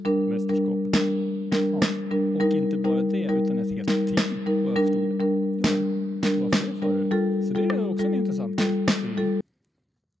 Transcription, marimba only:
\new Staff \with { instrumentName = "Marimba" } { \time 4/4 \key g \minor \tempo 4 = 102 <g d' bes'>16 r8 <g d' bes'>16 r8 <g d' bes'>16 r8. <g d' bes'>16 r8. <g d' bes'>16 r16 | <g ees' bes'>16 r8 <g ees' bes'>16 r8 <g ees' bes'>16 r8. <g ees' bes'>16 r8. <g ees' bes'>16 r16 | <g d' bes'>16 r8 <g d' bes'>16 r8 <g d' bes'>16 r8. <g d' bes'>16 r8. <g d' bes'>16 r16 | <g f' a'>16 r8 <g f' a'>16 r8 <g f' a'>16 r8. <g f' a'>16 r8. <g f' a'>16 r16 | }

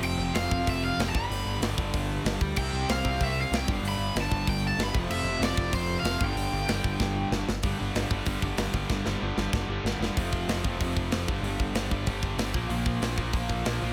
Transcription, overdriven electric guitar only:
\new Staff \with { instrumentName = "Overdriven electric guitar" } { \time 4/4 \key f \lydian \tempo 4 = 190 g''4 f''4 e''8 f''8 g''16 a''16 b''8~ | b''4 r2. | g''4 f''4 e''8 f''8 g''8 r8 | b''4 a''4 g''8 a''8 b''8 r8 |
e''4 d''4 c''8. f''8. g''8~ | g''2. r4 | r1 | r1 |
r1 | r1 | r1 | }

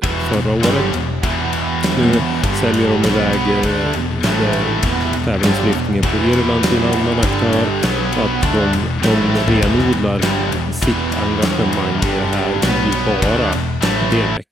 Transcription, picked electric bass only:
\new Staff \with { instrumentName = "Picked electric bass" } { \clef bass \time 4/4 \key e \minor \tempo 4 = 100 e,,8 e,,8 g,,8 e,,8 e,,2 | g,,4 b,,4 d,8 e,,8 a,,4 | e,,8 e,,8 g,,8 e,,8 e,,2 | g,,4 b,,4 d,8 e,,8 a,,4 |
e,,8 e,,8 g,,8 e,,8 e,,2 | g,,4 b,,4 d,8 e,,8 a,,4 | }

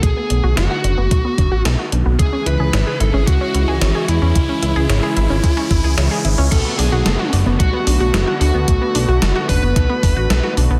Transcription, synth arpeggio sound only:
\new Staff \with { instrumentName = "Synth arpeggio sound" } { \time 4/4 \key b \dorian \tempo 4 = 111 a16 b16 d'16 fis'16 a'16 fis'16 d'16 b16 a16 b16 d'16 fis'16 a'16 fis'16 d'16 b16 | gis16 cis'16 e'16 gis'16 cis''16 gis'16 e'16 cis'16 gis16 cis'16 e'16 gis'16 cis''16 gis'16 e'16 cis'16 | gis16 cis'16 e'16 gis'16 cis''16 gis'16 e'16 cis'16 gis16 cis'16 e'16 gis'16 cis''16 gis'16 e'16 cis'16 | a16 b16 d'16 fis'16 a'16 fis'16 d'16 b16 a16 b16 d'16 fis'16 a'16 fis'16 d'16 b16 |
a16 b16 d'16 fis'16 a'16 fis'16 d'16 b16 a16 b16 d'16 fis'16 a'16 fis'16 d'16 b16 | }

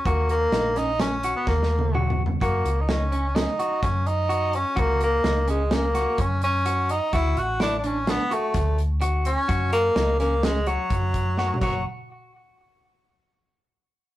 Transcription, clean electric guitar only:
\new Staff \with { instrumentName = "Clean electric guitar" } { \time 5/4 \key fis \major \tempo 4 = 127 fis'4 dis'8 cis'8 cis'8 fis'4 r8 fis'4 | fis'4 dis'8 cis'8 cis'8 fis'4 r8 fis'4 | fis'4 dis'8 cis'8 cis'8 fis'4 r8 fis'4 | fis'4 e'8 d'8 d'8 fis'4 r8 fis'4 |
fis'4 dis'8 cis'8 cis'8 fis'4 r8 fis'8 fis'8 | r1 r4 | }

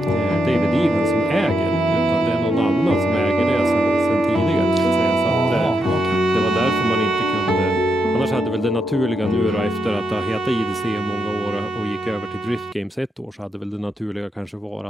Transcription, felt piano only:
\new Staff \with { instrumentName = "Felt piano" } { \time 4/4 \key fis \minor \tempo 4 = 76 \tuplet 3/2 { fis,8 e8 b8 e'8 a'8 e'8 fis,8 e8 b8 e'8 a'8 e'8 } | \tuplet 3/2 { fis,8 fis8 b8 e'8 gis'8 e'8 fis,8 fis8 b8 e'8 gis'8 e'8 } | \tuplet 3/2 { fis,8 fis8 a8 d'8 a'8 d'8 fis,8 fis8 a8 d'8 a'8 d'8 } | <fis, fis a fis' gis' fis''>1 | }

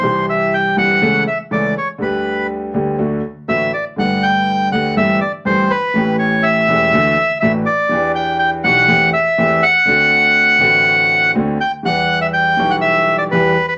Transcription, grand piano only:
\new Staff \with { instrumentName = "Grand piano" } { \clef bass \time 4/4 \key d \mixolydian \tempo 4 = 122 <c, c e g c' g'>4. <g,, g, e g c' g'>8 <cis, cis e a cis' a'>8 r8 <cis, cis e a cis' a'>8 r8 | <d, d g b g'>4. <d, d g b g'>8 <d, d fis a fis'>8 r8 <a,, a, d fis a fis'>8 r8 | <g,, g, d a b g'>4. <d, d a b g'>8 <g,, g, e a c' g'>8 r8 <g,, g, e a c' g'>8 r8 | <a,, a, e a cis' g'>4. <e,, e, e a cis' g'>8 <d, d e a d' fis'>8 r8 <a,, a, e a d' fis'>8 r8 |
<e, e b d' g'>4. <b,, b, e b d' g'>8 <e, e a c' g'>8 r8 <e, e a c' g'>8 r8 | <d, d a c' fis'>4. <a,, a, d a c' fis'>4. <d, d a c' fis'>8 r8 | \key e \minor <e, e g b g'>4. <b,, b, e g b g'>4. <e, e g b g'>8 r8 | }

